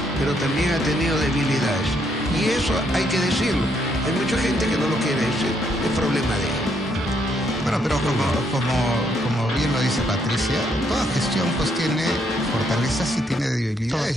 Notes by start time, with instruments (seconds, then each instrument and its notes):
Already playing: distorted electric guitar G2 D3 G3, transistor combo organ G4 B4 E5
0.15 distorted electric guitar D3 G3, kick, ride
0.19 distorted electric guitar G2
0.34 distorted electric guitar G2 D3, transistor combo organ G4 B4 D5, ride
0.40 distorted electric guitar G3
0.57 distorted electric guitar D3 G3, kick, ride
0.78 distorted electric guitar G2 D3 G3, transistor combo organ G4 B4 D5, snare, ride
0.98 distorted electric guitar A2 D3, transistor combo organ F#4, kick, ride
1.03 distorted electric guitar D2, transistor combo organ A4 D5
1.19 distorted electric guitar D2 A2, kick, ride
1.23 distorted electric guitar D3
1.39 distorted electric guitar D3, ride
1.44 distorted electric guitar A2
1.60 distorted electric guitar D2 A2, transistor combo organ F#4 A4 D5, snare, ride
1.65 distorted electric guitar D3
1.81 distorted electric guitar A2 D3, kick, ride
1.85 distorted electric guitar D2
2.01 distorted electric guitar D2 A2, transistor combo organ A4 B4, ride
2.05 distorted electric guitar D3, transistor combo organ F#4
2.21 distorted electric guitar D3
2.25 distorted electric guitar A2, kick, ride
2.41 distorted electric guitar D2 A2
2.45 distorted electric guitar D3, transistor combo organ F#4 A4 D5, snare, ride
2.65 distorted electric guitar D3, kick, ride
2.70 distorted electric guitar A2
2.85 distorted electric guitar C3 G3, transistor combo organ G4, kick, crash
2.89 distorted electric guitar C4, transistor combo organ C5 E5
3.07 distorted electric guitar C4, ride
3.11 distorted electric guitar G3
3.29 distorted electric guitar C3 G3, transistor combo organ G4 C5 E5, snare, ride
3.33 distorted electric guitar C4
3.49 distorted electric guitar G3 C4, kick
3.53 distorted electric guitar C3, ride
3.70 distorted electric guitar C3, transistor combo organ G4 C5 E5, ride
3.74 distorted electric guitar G3 C4
3.92 distorted electric guitar C4, kick, ride
3.97 distorted electric guitar G3
4.13 distorted electric guitar C3 G3, transistor combo organ G4 C5 D5, snare, ride
4.19 distorted electric guitar C4
4.34 distorted electric guitar C4, kick, ride
4.38 distorted electric guitar G3
4.54 distorted electric guitar A2 E3, transistor combo organ A4 C#5 E5, kick
4.59 distorted electric guitar A3, snare
4.79 distorted electric guitar A3, snare
4.83 distorted electric guitar E3
4.91 transistor combo organ A4 C#5, snare
4.97 distorted electric guitar A2 E3, transistor combo organ E5, snare
5.02 distorted electric guitar A3
5.16 distorted electric guitar E3 A3
5.21 distorted electric guitar A2, snare
5.31 snare
5.38 distorted electric guitar A2 E3, transistor combo organ A4 C#5 F#5, snare
5.42 distorted electric guitar A3
5.59 distorted electric guitar A3, snare
5.63 distorted electric guitar E3
5.71 snare
5.79 distorted electric guitar A2 E3, transistor combo organ A4 C#5 E5, snare
5.84 distorted electric guitar A3
6.00 distorted electric guitar E3 A3, snare
6.14 snare
6.21 distorted electric guitar D2 A2 D3, transistor combo organ A4 D5 F#5, kick, crash
6.45 crash
6.62 distorted electric guitar G2 D3, transistor combo organ A4 D5 E5
6.66 distorted electric guitar G3, snare, crash
6.86 muted distorted electric guitar stroke, crash
7.06 distorted electric guitar C3 G3 C4, transistor combo organ G4 C5 G5, kick, crash
7.27 crash
7.48 distorted electric guitar D3 A3, transistor combo organ A4 D5 F#5, snare, crash
7.60 distorted electric guitar D2 A2
7.71 crash
7.90 distorted electric guitar D2 A2 D3, transistor combo organ A4 D5 F#5, kick, crash
8.03 snare
8.12 crash
8.32 distorted electric guitar G2 D3 G3, transistor combo organ A4 D5 F#5, snare, crash
8.53 muted distorted electric guitar stroke, crash
8.72 distorted electric guitar C3 G3 C4, transistor combo organ G4 C5 G5, kick, crash
8.94 crash
9.15 distorted electric guitar D3 A3, transistor combo organ A4 D5 F#5, snare, crash
9.26 distorted electric guitar D2 A2
9.37 crash
9.54 distorted electric guitar C3, transistor combo organ G4 C5 G5, kick, crash
9.59 distorted electric guitar G3 C4
9.67 snare
9.76 crash
9.95 distorted electric guitar E3 B3, transistor combo organ G4 C5 A5, snare, crash
9.99 distorted electric guitar E4
10.19 muted distorted electric guitar stroke, crash
10.37 distorted electric guitar A3 E4 A4, transistor combo organ G4 C5 G5, kick, crash
10.62 crash
10.69 distorted electric guitar D3 A3, kick
10.79 distorted electric guitar F#3 C#4, transistor combo organ G4 C5 F#5, crash
10.83 snare
10.91 distorted electric guitar D3 A3 D4, kick
11.02 crash
11.10 distorted electric guitar C3 G3
11.14 snare
11.20 distorted electric guitar C3 G3 C4, transistor combo organ G4 C5 G5, snare
11.45 snare
11.60 distorted electric guitar E3 B3, transistor combo organ G4 C5 G5
11.65 distorted electric guitar E4, snare
11.81 transistor combo organ F#5, muted distorted electric guitar stroke
11.87 snare
12.02 distorted electric guitar A3, transistor combo organ G4 C5 G5
12.07 distorted electric guitar E4 A4, snare
12.18 snare
12.22 transistor combo organ A5
12.29 snare
12.37 distorted electric guitar D3 A3, transistor combo organ G4, snare
12.42 transistor combo organ C5 G5 B5
12.46 distorted electric guitar F#3 C#4, snare
12.57 distorted electric guitar D3 A3 D4, snare
12.65 transistor combo organ C6
12.70 snare
12.78 distorted electric guitar C3 G3, snare
12.87 distorted electric guitar D2 A2 D3, transistor combo organ A4 D5 F#5, kick, ride
13.11 ride
13.31 transistor combo organ A4 D5 F#5, snare, ride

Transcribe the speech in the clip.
pero también ha tenido debilidades. Y mm. eso hay que decirlo. Hay mucha gente que no lo quiere decir. Es problema de ella. Bueno, pero como, como, como bien lo dice Patricia, toda gestión pues tiene fortalezas y tiene debilidades.